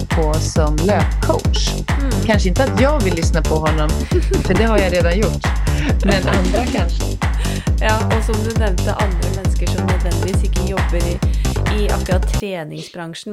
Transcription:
0.00 closed hi-hat
0.11 kick, clap, closed hi-hat
0.22 closed hi-hat
0.34 analog synth bass G1, open hi-hat
0.45 closed hi-hat
0.56 kick, closed hi-hat
0.67 closed hi-hat
0.78 analog synth bass G1, open hi-hat
0.89 analog synth bass G2, cross-stick, closed hi-hat
1.00 kick, clap, closed hi-hat
1.11 closed hi-hat
1.22 analog synth bass G1, cross-stick, open hi-hat
1.34 closed hi-hat
1.39 closed hi-hat
1.45 kick, closed hi-hat
1.56 cross-stick, closed hi-hat
1.67 analog synth bass G1, open hi-hat
1.78 closed hi-hat
1.89 kick, clap, closed hi-hat
2.00 closed hi-hat
2.11 analog synth bass G1, open hi-hat
2.22 closed hi-hat
2.34 kick, closed hi-hat
2.45 closed hi-hat
2.56 analog synth bass G1, open hi-hat
2.67 analog synth bass G2, cross-stick, closed hi-hat
2.78 kick, cross-stick, clap, closed hi-hat
2.89 closed hi-hat
3.00 analog synth bass G1, open hi-hat
3.11 cross-stick, closed hi-hat
3.17 closed hi-hat
3.22 kick, closed hi-hat
3.34 closed hi-hat
3.45 analog synth bass D2, open hi-hat
3.56 closed hi-hat
3.67 kick, clap, closed hi-hat
3.78 closed hi-hat
3.89 analog synth bass D2, open hi-hat
4.00 closed hi-hat
4.11 kick, closed hi-hat
4.23 closed hi-hat
4.34 analog synth bass D2, open hi-hat
4.45 analog synth bass D1, cross-stick, closed hi-hat
4.56 kick, clap, closed hi-hat
4.67 closed hi-hat
4.78 analog synth bass D2, cross-stick, open hi-hat
4.89 closed hi-hat
4.95 closed hi-hat
5.00 kick, closed hi-hat
5.11 cross-stick, closed hi-hat
5.22 analog synth bass D2, open hi-hat
5.34 closed hi-hat
5.45 kick, clap, closed hi-hat
5.56 closed hi-hat
5.67 analog synth bass D2, kick, clap, open hi-hat
5.78 closed hi-hat
5.89 kick, closed hi-hat
6.00 closed hi-hat
6.11 analog synth bass D2, snare, open hi-hat
6.22 analog synth bass C2, closed hi-hat
6.34 kick, snare, clap, closed hi-hat
6.45 snare, closed hi-hat
6.56 analog synth bass D2, snare, open hi-hat
6.67 snare, closed hi-hat
6.72 closed hi-hat
6.78 kick, closed hi-hat
6.89 closed hi-hat
7.00 analog synth bass G1, open hi-hat
7.11 closed hi-hat
7.22 kick, clap, closed hi-hat
7.34 closed hi-hat
7.45 analog synth bass G1, open hi-hat
7.56 closed hi-hat
7.67 kick, closed hi-hat
7.78 closed hi-hat
7.89 analog synth bass G1, open hi-hat
8.00 analog synth bass G2, cross-stick, closed hi-hat
8.11 kick, clap, closed hi-hat
8.22 closed hi-hat
8.34 analog synth bass G1, cross-stick, open hi-hat
8.45 closed hi-hat
8.50 closed hi-hat
8.56 kick, closed hi-hat
8.67 cross-stick, closed hi-hat
8.78 analog synth bass G1, open hi-hat
8.89 closed hi-hat
9.00 kick, clap, closed hi-hat
9.11 closed hi-hat
9.22 analog synth bass G1, open hi-hat
9.34 closed hi-hat
9.45 kick, closed hi-hat
9.56 closed hi-hat
9.67 analog synth bass G1, open hi-hat
9.78 analog synth bass G2, cross-stick, closed hi-hat
9.89 kick, cross-stick, clap, closed hi-hat
10.00 closed hi-hat
10.11 analog synth bass G1, open hi-hat
10.23 cross-stick, closed hi-hat
10.28 closed hi-hat
10.34 kick, closed hi-hat
10.45 closed hi-hat
10.56 analog synth bass C2, open hi-hat
10.67 closed hi-hat
10.78 kick, clap, closed hi-hat
10.89 closed hi-hat
11.00 analog synth bass C2, open hi-hat
11.11 closed hi-hat
11.22 kick, closed hi-hat
11.34 closed hi-hat
11.45 analog synth bass C2, open hi-hat
11.56 analog synth bass G1, cross-stick, closed hi-hat
11.67 kick, clap, closed hi-hat
11.78 closed hi-hat
11.89 analog synth bass C2, cross-stick, open hi-hat
12.00 closed hi-hat
12.06 closed hi-hat
12.11 kick, closed hi-hat
12.23 cross-stick, closed hi-hat
12.34 analog synth bass C2, open hi-hat

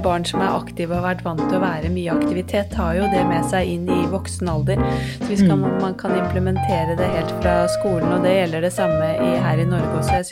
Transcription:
0.05 upright bass A#1, kick, open hi-hat
0.33 grand piano E3 A#3 C#4 G4
0.49 closed hi-hat
0.78 open hi-hat
0.93 upright bass A#1, kick, open hi-hat
1.37 grand piano D3 A#3 C4 G#4, closed hi-hat
1.67 open hi-hat
1.82 upright bass F2, kick, open hi-hat
2.11 grand piano D3 A#3 C4 D4
2.26 closed hi-hat
2.55 open hi-hat
2.70 upright bass D2, kick, open hi-hat
3.02 grand piano G5
3.15 upright bass B1, grand piano D3 A#3 C4 G#4 G#5, closed hi-hat
3.44 open hi-hat
3.59 upright bass F2, kick, open hi-hat
3.87 grand piano D3 A#3 C4 G#4
4.03 closed hi-hat
4.47 upright bass C2, kick, open hi-hat
4.76 grand piano D#3 A#3 C4 G4, kick
4.91 closed hi-hat
5.06 upright bass D#2
5.20 upright bass G2, snare, open hi-hat
5.35 upright bass G1, kick, open hi-hat
5.64 grand piano D#3 A#3 C4 A#4
5.80 closed hi-hat
6.08 grand piano F3 A3 D#4 F4, open hi-hat
6.24 upright bass F1, kick, open hi-hat
6.56 grand piano G5
6.69 grand piano A5, closed hi-hat
6.97 grand piano F3 A3 D#4 G4, open hi-hat
7.13 upright bass A1, kick, open hi-hat
7.42 grand piano D#5, kick, ride
7.86 upright bass B1, open hi-hat
8.01 upright bass A#1, grand piano D3 A#3 C4 G#4 D5, kick, open hi-hat
8.46 closed hi-hat
8.75 grand piano D#5, open hi-hat
8.90 upright bass G1, kick, open hi-hat
9.18 grand piano F3 B3 D#4 G4
9.34 upright bass C2, grand piano C#5, closed hi-hat
9.78 upright bass F1, grand piano F3 A3 D#4 G4, kick, open hi-hat
10.08 grand piano G5, kick, ride

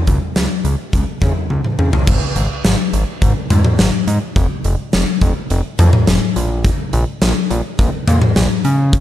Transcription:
0.07 analog synth bass C#2, kick, closed hi-hat
0.36 analog synth bass C#2, snare, closed hi-hat
0.64 analog synth bass C#2, closed hi-hat
0.93 analog synth bass C#2, kick, closed hi-hat
1.22 analog synth bass C#3, kick, closed hi-hat, mid tom
1.50 analog synth bass C#2, high tom
1.64 mid tom
1.79 analog synth bass C#3, mid tom
1.93 floor tom
2.07 analog synth bass G#1, kick, crash
2.36 analog synth bass G#1, closed hi-hat
2.64 analog synth bass G#1, snare, closed hi-hat
2.93 analog synth bass G#1, closed hi-hat
3.22 analog synth bass G#1, kick, closed hi-hat
3.50 analog synth bass G#2, closed hi-hat, mid tom
3.64 mid tom
3.79 analog synth bass G#1, snare, closed hi-hat
4.07 analog synth bass G#2, closed hi-hat
4.36 analog synth bass F1, kick, closed hi-hat
4.64 analog synth bass F1, closed hi-hat
4.93 analog synth bass F1, snare, closed hi-hat
5.21 analog synth bass F1, kick, closed hi-hat
5.50 analog synth bass F1, closed hi-hat
5.79 analog synth bass F2, closed hi-hat, mid tom
5.93 mid tom
6.07 analog synth bass F1, snare, closed hi-hat
6.36 analog synth bass A#1, closed hi-hat
6.65 kick, closed hi-hat
6.93 analog synth bass A#1, closed hi-hat
7.22 analog synth bass A#1, snare, closed hi-hat
7.50 analog synth bass A#1, closed hi-hat
7.79 analog synth bass A#1, kick, closed hi-hat
8.07 analog synth bass A#2, closed hi-hat, mid tom
8.22 mid tom
8.36 analog synth bass A#1, snare, closed hi-hat
8.64 analog synth bass C#3, closed hi-hat
8.93 kick, closed hi-hat

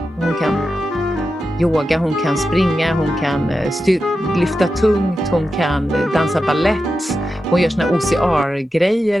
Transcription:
0.00 upright bass D2
0.21 nylon-string guitar B3 D4 G4, clarinet B4, accordion B4
0.32 clarinet G4
0.43 nylon-string guitar B3 D4 G4, clarinet G4, accordion G4
0.48 upright bass G1
0.55 clarinet G#4
0.67 clarinet G4, accordion G4
0.80 nylon-string guitar B3 D4 G4
0.91 upright bass G1, clarinet F4
0.96 accordion F4
1.16 nylon-string guitar B3 D4 G4, clarinet D#4, accordion D#4
1.40 upright bass G#1, nylon-string guitar C4 D#4 G#4
1.73 nylon-string guitar C4 D#4 G#4
1.89 upright bass D#2
2.10 nylon-string guitar C4 D#4 G#4, accordion G#4
2.15 clarinet G#4
2.26 clarinet G4
2.34 upright bass G#1, nylon-string guitar C4 D#4 G#4, accordion G4, clarinet G4
2.48 accordion G#4, clarinet G#4
2.60 clarinet G4, accordion G4
2.69 nylon-string guitar C4 D#4 G#4
2.78 accordion G4, clarinet G4
2.84 upright bass G1, clarinet F4, accordion F4
3.06 nylon-string guitar C4 D#4 G#4, clarinet D#4
3.29 upright bass F1, nylon-string guitar C4 F4 G#4
3.65 nylon-string guitar C4 F4 G#4
3.79 upright bass D2
4.00 nylon-string guitar C4 F4 G#4, clarinet G#4, accordion G#4 B4
4.15 accordion G4, clarinet G4
4.23 upright bass G1, nylon-string guitar B3 D4 G4, accordion G4
4.28 clarinet G4
4.36 accordion D#4 F4, clarinet D#4
4.49 accordion F4, clarinet F4 G4
4.58 nylon-string guitar B3 D4 G4, accordion G4
4.64 clarinet G4
4.70 accordion G#4
4.74 upright bass D2, accordion G4
4.94 nylon-string guitar B3 D4 G4
5.17 nylon-string guitar B3 D4 G4
5.22 upright bass G1
5.52 nylon-string guitar B3 D4 G4
5.69 upright bass D2
5.89 nylon-string guitar B3 D4 G4, clarinet B4
6.07 nylon-string guitar B3, clarinet G4
6.13 upright bass G1, nylon-string guitar D4 G4
6.18 clarinet G4
6.30 clarinet G#4
6.42 clarinet G4
6.48 nylon-string guitar B3 D4 G4
6.62 upright bass D2, clarinet F4
6.84 nylon-string guitar B3 D4 G4, clarinet D#4
7.08 upright bass G1, nylon-string guitar B3 D4 G4
7.44 nylon-string guitar B3 D4 G4
7.56 upright bass D2
7.80 nylon-string guitar B3 D4 G4, clarinet B4
7.92 clarinet G4
8.02 upright bass G1, nylon-string guitar B3 D4 G4, clarinet G4
8.17 clarinet G#4
8.28 clarinet G4
8.37 nylon-string guitar B3 D4 G4

